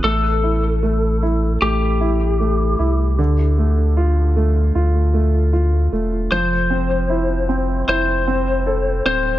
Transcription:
X:1
M:4/4
L:1/8
Q:1/4=77
K:Am
V:1 name="Lead electric guitar"
A4 G4- | G8 | c4 c3 c |]
V:2 name="Grand piano"
A, E A, E A, E A, E | D, A, F A, F A, F A, | F, C E C E C A C |]
V:3 name="Sub bass" clef=bass
A,,,4 A,,,3 C,, | D,,4 D,,3 E,,, | F,,,4 F,,,3 D,,, |]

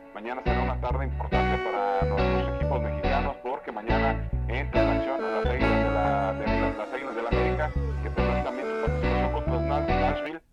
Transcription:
X:1
M:4/4
L:1/16
Q:"Swing 16ths" 1/4=70
K:Bdor
V:1 name="Upright piano"
z2 [FBd]2 z2 [FBd]2 z2 [FBd]2 z2 [FBd]2 | z2 [EAc]2 z2 [EAc]2 z2 [EAc]2 z2 [EAc]2 | z2 [FBd]2 z2 [FBd]2 z2 [FBd]2 z2 [FBd]2 |]
V:2 name="Clean electric guitar"
z2 [F,B,DF]2 z2 [F,B,DF]2 z2 [F,B,DF]2 z2 [F,B,DF]2 | z2 [A,CEA]2 z2 [A,CEA]2 z2 [A,CEA]2 z2 [A,CEA]2 | z2 [F,B,DF]2 z2 [F,B,DF]2 z2 [F,B,DF]2 z2 [F,B,DF]2 |]
V:3 name="Tenor saxophone"
z6 F2 B,2 C2 D3 z | z6 E2 A, B, C4 z2 | z6 D2 A, B, D2 E2 D2 |]
V:4 name="Fingered electric bass" clef=bass
z2 B,,,2 C,,2 B,,, z2 D,, B,,,2 D,,2 E,,, z | z2 A,,,2 B,,,2 A,,, z2 C,, A,,,2 C,,2 F,,, z | z2 B,,,2 C,,2 B,,, z2 D,, B,,,2 D,,2 E,,, z |]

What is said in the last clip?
Mañana será una tarde importante para nuestros equipos mexicanos porque mañana entra en la acción las Águilas de la de, las Águilas del América que tendrán también su participación contra Nashville.